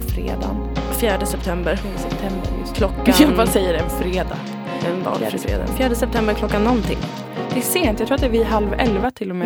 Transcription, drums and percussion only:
0.08 kick, closed hi-hat
0.27 closed hi-hat
0.42 closed hi-hat
0.76 snare, open hi-hat
1.09 closed hi-hat
1.30 snare
1.43 closed hi-hat
1.63 snare
1.77 closed hi-hat
1.97 snare
2.10 snare, closed hi-hat
2.30 closed hi-hat
2.44 kick, closed hi-hat
2.78 kick, closed hi-hat
3.12 closed hi-hat
3.46 snare, closed hi-hat
3.79 kick, closed hi-hat
3.99 snare
4.13 closed hi-hat
4.33 snare
4.47 closed hi-hat
4.67 snare
4.80 snare, closed hi-hat
5.01 snare
5.14 snare, closed hi-hat
5.48 kick, closed hi-hat
5.67 closed hi-hat
5.82 closed hi-hat
6.15 snare, open hi-hat
6.49 snare, open hi-hat
6.68 snare, open hi-hat
6.83 snare, open hi-hat
7.02 snare, open hi-hat
7.17 closed hi-hat
7.37 snare
7.50 snare, closed hi-hat
7.69 closed hi-hat
7.84 kick, closed hi-hat
8.18 kick, closed hi-hat
8.51 closed hi-hat
8.85 snare, closed hi-hat

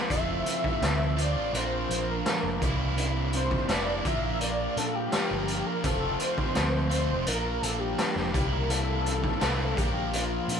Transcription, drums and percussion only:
0.10 kick, closed hi-hat
0.46 closed hi-hat
0.64 kick
0.82 snare, closed hi-hat
1.18 closed hi-hat
1.54 closed hi-hat
1.91 closed hi-hat
2.26 snare, closed hi-hat
2.62 kick, closed hi-hat
2.98 closed hi-hat
3.33 closed hi-hat
3.51 kick
3.69 snare, closed hi-hat
4.05 kick, closed hi-hat
4.41 closed hi-hat
4.77 closed hi-hat
5.12 snare, closed hi-hat
5.48 closed hi-hat
5.84 kick, closed hi-hat
6.20 closed hi-hat
6.38 kick
6.55 snare, closed hi-hat
6.91 closed hi-hat
7.27 closed hi-hat
7.63 closed hi-hat
7.98 snare, closed hi-hat
8.17 snare
8.34 kick, closed hi-hat
8.70 closed hi-hat
9.06 closed hi-hat
9.24 kick
9.41 snare, closed hi-hat
9.77 kick, closed hi-hat
10.13 closed hi-hat
10.49 closed hi-hat

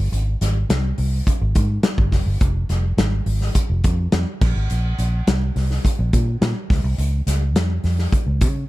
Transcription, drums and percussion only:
0.13 closed hi-hat
0.41 snare, closed hi-hat
0.70 snare, closed hi-hat
0.98 open hi-hat
1.27 kick, closed hi-hat
1.55 kick, closed hi-hat
1.83 snare, closed hi-hat
1.98 kick
2.12 kick, snare, open hi-hat
2.41 kick, closed hi-hat
2.69 snare, closed hi-hat
2.98 snare, closed hi-hat
3.26 open hi-hat
3.41 snare
3.55 kick, closed hi-hat
3.84 kick, closed hi-hat
4.12 snare, closed hi-hat
4.41 kick, snare, crash
4.70 closed hi-hat
4.99 closed hi-hat
5.27 snare, closed hi-hat
5.56 snare, open hi-hat
5.71 snare
5.85 kick, closed hi-hat
6.13 kick, closed hi-hat
6.42 snare, closed hi-hat
6.70 kick, snare, open hi-hat
6.98 closed hi-hat
7.27 snare, closed hi-hat
7.56 snare, closed hi-hat
7.84 snare, open hi-hat
7.98 snare
8.12 kick, closed hi-hat
8.41 kick, closed hi-hat

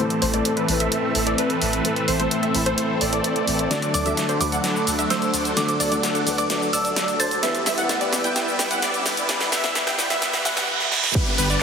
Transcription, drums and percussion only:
0.10 closed hi-hat
0.22 open hi-hat
0.34 closed hi-hat
0.45 closed hi-hat
0.57 closed hi-hat
0.68 open hi-hat
0.80 closed hi-hat
0.92 closed hi-hat
1.15 open hi-hat
1.27 closed hi-hat
1.38 closed hi-hat
1.50 closed hi-hat
1.62 open hi-hat
1.73 closed hi-hat
1.85 closed hi-hat
1.96 closed hi-hat
2.08 open hi-hat
2.20 closed hi-hat
2.31 closed hi-hat
2.43 closed hi-hat
2.55 open hi-hat
2.66 closed hi-hat
2.78 closed hi-hat
3.01 open hi-hat
3.13 closed hi-hat
3.24 closed hi-hat
3.36 closed hi-hat
3.47 open hi-hat
3.59 closed hi-hat
3.71 snare, closed hi-hat, shaker
3.82 closed hi-hat, shaker
3.94 open hi-hat, shaker
4.06 closed hi-hat, shaker
4.17 snare, closed hi-hat, shaker
4.29 closed hi-hat, shaker
4.41 open hi-hat, shaker
4.52 closed hi-hat, shaker
4.64 snare, closed hi-hat, shaker
4.76 shaker
4.87 open hi-hat, shaker
4.99 closed hi-hat, shaker
5.10 snare, closed hi-hat, shaker
5.22 closed hi-hat, shaker
5.34 open hi-hat, shaker
5.45 closed hi-hat, shaker
5.57 snare, closed hi-hat, shaker
5.68 closed hi-hat, shaker
5.80 open hi-hat, shaker
5.92 closed hi-hat, shaker
6.03 snare, closed hi-hat, shaker
6.15 closed hi-hat, shaker
6.27 open hi-hat, shaker
6.38 closed hi-hat, shaker
6.50 snare, closed hi-hat, shaker
6.62 shaker
6.73 open hi-hat, shaker
6.85 closed hi-hat, shaker
6.96 snare, closed hi-hat, shaker
7.08 closed hi-hat, shaker
7.20 open hi-hat, shaker
7.31 closed hi-hat, shaker
7.43 snare, closed hi-hat, shaker
7.55 closed hi-hat, shaker
7.66 snare, open hi-hat, shaker
7.78 closed hi-hat, shaker
7.89 snare, closed hi-hat, shaker
8.01 closed hi-hat, shaker
8.13 snare, open hi-hat, shaker
8.24 closed hi-hat, shaker
8.36 snare, closed hi-hat, shaker
8.48 shaker
8.59 snare, open hi-hat, shaker
8.71 closed hi-hat, shaker
8.82 snare, closed hi-hat, shaker
8.94 closed hi-hat, shaker
9.06 snare, open hi-hat, shaker
9.17 closed hi-hat, shaker
9.29 snare, closed hi-hat, shaker
9.41 snare, closed hi-hat, shaker
9.52 snare, open hi-hat, shaker
9.64 snare, closed hi-hat, shaker
9.75 snare, closed hi-hat, shaker
9.87 snare, closed hi-hat, shaker
9.99 snare, open hi-hat, shaker
10.10 snare, closed hi-hat, shaker
10.22 snare, closed hi-hat, shaker
10.34 snare, closed hi-hat, shaker
10.45 snare, open hi-hat, shaker
10.57 snare, closed hi-hat, shaker
10.80 snare
10.92 snare
11.03 snare
11.15 kick, closed hi-hat, crash, shaker
11.27 closed hi-hat, shaker
11.38 open hi-hat, shaker
11.50 closed hi-hat, shaker

